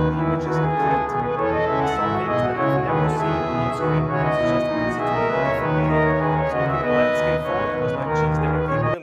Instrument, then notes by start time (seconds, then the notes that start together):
pipe organ
0.15 E2 E3 E4
0.45 D#2 D#3 F#4 B4
0.61 G#4
0.76 C#2 C#3 A4
1.07 B1 B2 G#4
1.22 B4
1.37 E2 E3 A4 C#5
1.52 D#5
1.67 C#2 C#3 E5
1.81 F#5
1.96 G#1 G#2 E4 E5
2.12 F#4
2.26 B1 B2 G#4 D#5
2.42 F#4
2.57 C#2 C#3 E4 C#5
2.73 F#4
2.87 D#2 D#3 G#4 B4
3.02 A4
3.18 E2 E3 G#4 E5
3.48 B1 B2
3.79 D#2 D#3 F#4 B4
4.09 C#2 C#3 F#4 C#5
4.23 D#5
4.38 B1 B2 E4
4.69 A#1 A#2 D#4
4.84 F#4
4.99 B1 B2 G#4 E5
5.14 A#4
5.29 C#2 C#3 B4
5.44 C#5
5.59 D#2 D#3 B4
5.75 C#5
5.90 A#4 D#5
6.05 C#5
6.20 D#2 D#3 G#4 B4
6.36 C#5
6.51 C#2 C#3 F#4 D#5
6.68 E5
6.82 B1 B2 B4 D#5
7.14 D#2 D#3
7.44 G#1 G#2 C#5
7.75 B1 B2 B4
7.90 C#2 C#3
8.05 D#2 D#3 A#4
8.37 G#4
8.52 B4
8.67 A#1 A#2 C#5
8.82 D#5